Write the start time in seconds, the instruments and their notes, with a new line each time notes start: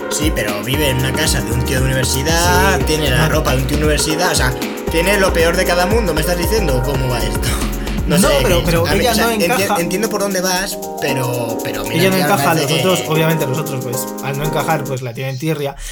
Already playing: grand piano G#3 C#4 F4 F#4 A#4 B4
0.03 grand piano C5
0.11 cross-stick, shaker
0.22 kick, shaker
0.37 shaker
0.48 snare, shaker
0.63 shaker
0.73 log drum bass D#2, grand piano G3 D4 D#4 F4 A#4, kick, shaker
0.89 shaker
0.99 shaker
1.14 log drum bass F2, grand piano G3 D4 D#4 F4 A#4, cross-stick, shaker
1.25 kick, shaker
1.40 shaker
1.51 log drum bass D2, grand piano F3 D4 D#4 F4 A#4, shaker
1.57 grand piano G3
1.66 shaker
1.77 kick, shaker
1.93 shaker
2.03 log drum bass D#2, grand piano G3 D4 D#4 F4 A#4, cross-stick, shaker
2.18 shaker
2.29 kick, shaker
2.44 log drum bass D#2, shaker
2.55 log drum bass D2, cross-stick, shaker
2.70 shaker
2.80 log drum bass B1, grand piano B3 C#4 D#4 F#4 A#4, kick, shaker
2.96 shaker
3.06 log drum bass B1, shaker
3.21 cross-stick, shaker
3.32 kick, shaker
3.47 log drum bass A#1, snare, shaker
3.59 shaker
3.73 log drum bass B1, snare, shaker
3.84 kick, shaker
3.99 cross-stick, shaker
4.10 grand piano B3 C#4 D#4 F#4 G#4, cross-stick, shaker
4.25 cross-stick, shaker
4.35 kick, shaker
4.51 shaker
4.62 snare, shaker
4.77 shaker
4.87 log drum bass G#1, grand piano G#3 C4 D#4 G4 A#4, kick, shaker
5.03 shaker
5.13 shaker
5.28 log drum bass A#1, grand piano G#3 C4 D#4 G4 C5, cross-stick, shaker
5.39 kick, shaker
5.54 shaker
5.65 log drum bass G1, grand piano G#3 C4 D#4 G4 B4, shaker
5.72 grand piano C5
5.80 shaker
5.91 kick, shaker
6.07 shaker
6.17 log drum bass G#1, grand piano G#3 C4 D#4 G4 A#4, cross-stick, shaker
6.24 grand piano C5
6.32 shaker
6.42 grand piano D5 A#5, kick, shaker
6.58 log drum bass G#1, grand piano A#4 G5, shaker
6.69 log drum bass G1, cross-stick, shaker
6.84 grand piano G4 D#5, shaker
6.94 log drum bass F#1, grand piano G#3 C#4 F4 F#4 A#4, kick, shaker
7.10 shaker
7.20 log drum bass F#1, shaker
7.35 kick, cross-stick, shaker
7.46 kick, shaker
7.60 log drum bass F1, snare, shaker
7.73 shaker
7.87 log drum bass F#1, snare, shaker
7.98 log drum bass F#1, kick, shaker
8.13 cross-stick, shaker
8.23 log drum bass F1, grand piano G#3 C#4 F4 F#4 A#4, cross-stick, shaker
8.39 log drum bass F1, cross-stick, shaker
8.49 log drum bass F#1, kick, high tom, shaker
8.65 log drum bass F#1, shaker
8.76 mid tom, shaker
8.90 log drum bass F1, floor tom, shaker
9.01 grand piano G3 D4 D#4 F4 A#4, shaker
9.17 shaker
9.27 shaker
9.42 shaker
9.53 shaker
9.67 shaker
9.79 grand piano F3 D4 D#4 F4 C5, shaker
9.85 grand piano G3
9.93 shaker
10.05 shaker
10.20 shaker
10.31 shaker
10.46 shaker
10.56 shaker
10.72 grand piano G4 D#5, shaker
10.83 grand piano A#4 G5, shaker
10.97 grand piano F5, shaker
11.08 grand piano B3 C#4 D#4 F#4 A#4, shaker
11.23 shaker
11.34 shaker
11.49 grand piano B3 C#4 D#4 F#4 G4, shaker
11.56 grand piano G#4, shaker
11.74 shaker
11.86 grand piano A#5, shaker
12.00 grand piano B3 C#4 D#4 F#4 B4, shaker
12.12 grand piano F#5, shaker
12.27 shaker
12.38 grand piano F5, shaker
12.53 shaker
12.63 grand piano D#5, shaker
12.79 grand piano A#4 F#5, shaker
12.89 grand piano F#4 D#5, shaker
13.04 grand piano D#4 B4, shaker
13.15 grand piano G#3 B3 D#4 G4 A#4, shaker
13.21 grand piano C4
13.30 shaker
13.41 shaker
13.56 shaker
13.67 shaker
13.81 shaker
13.92 grand piano G#3 C4 D#4 G4 C5, shaker
14.07 shaker
14.18 shaker
14.34 shaker
14.44 grand piano G#3 B3 D#4 G4 A#4, shaker
14.50 grand piano C4
14.60 shaker
14.70 shaker
14.86 shaker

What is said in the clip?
Sí, pero vive en una casa de un tío de universidad, Sí, tiene la no- ropa de un tío de universidad, o sea, tiene lo peor de cada mundo, ¿me estás diciendo? ¿O ¿Cómo va esto? No, pero- pero A ella no enti- encaja. entiendo por dónde vas, pero... pero mira, ella no encaja, parece los que- otros, obviamente los otros, pues al no encajar, pues la tienen tirria.